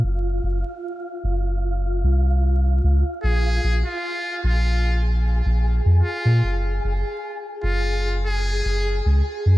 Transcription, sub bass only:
X:1
M:4/4
L:1/16
Q:"Swing 16ths" 1/4=75
K:Gblyd
V:1 name="Sub bass" clef=bass
G,,,2 G,,, z3 G,,,4 C,,4 D,, z | B,,,2 B,,, z3 B,,,4- B,,, B,,,2 F,, z B,, | G,,,2 G,,, z3 G,,,4- G,,, G,,,2 D,, z G,, |]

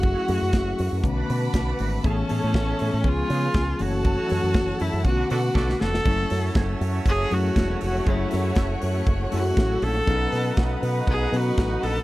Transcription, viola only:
X:1
M:4/4
L:1/8
Q:1/4=120
K:F#m
V:1 name="Viola"
F4- F z3 | C4 ^E3 F- | F3 E F F2 A- | A3 z G F2 F |
E2 z3 F2 A- | A3 z G F2 A |]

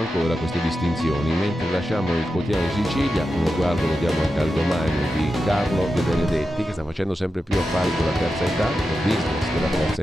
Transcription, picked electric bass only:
X:1
M:4/4
L:1/8
Q:1/4=192
K:E
V:1 name="Picked electric bass" clef=bass
z8 | z8 | C,, C,, C,, C,, C,,2 C,,2 | C,, C,, C,, C,, C, C, ^A,,, B,,, |
B,,, B,,, B,,, B,,, B,,,2 B,,,2 | z8 | E,,, A,,, E,,, E,,, C,, E,,, E,,, E,,, | E,,, E,,, E,,, C,, B,,, B,,, G,,, G,,, |]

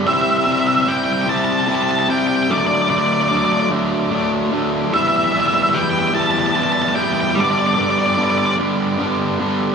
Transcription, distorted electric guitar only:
X:1
M:6/8
L:1/8
Q:3/8=49
K:Em
V:1 name="Distorted electric guitar" clef=bass
[C,G,CE] [C,G,CE] [C,G,CE] [C,G,CE] [C,G,CE] [C,G,CE] | [D,F,A,D] [D,F,A,D] [D,F,A,D] [D,F,A,D] [D,F,A,D] [D,F,A,D] | [E,G,B,E] [E,G,B,E] [E,G,B,E] [E,G,B,E] [E,G,B,E] [E,G,B,E] | [G,,D,G,B,D] [G,,D,G,B,D] [G,,D,G,B,D] [G,,D,G,B,D] [G,,D,G,B,D] [G,,D,G,B,D] |]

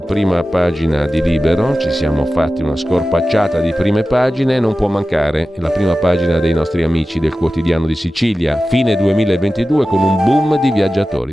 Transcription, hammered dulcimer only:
X:1
M:2/4
L:1/16
Q:1/4=86
K:none
V:1 name="Hammered dulcimer" clef=bass
[A,,G,CDG]8 | C, G, C D G4 | E,8 | G,8 |
D,8- | D,4 z4 | E,8 | A,,8 |]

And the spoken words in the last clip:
prima pagina di Libero, ci siamo fatti una scorpacciata di prime pagine, non può mancare la prima pagina dei nostri amici del quotidiano di Sicilia, fine 2022 con un boom di viaggiatori,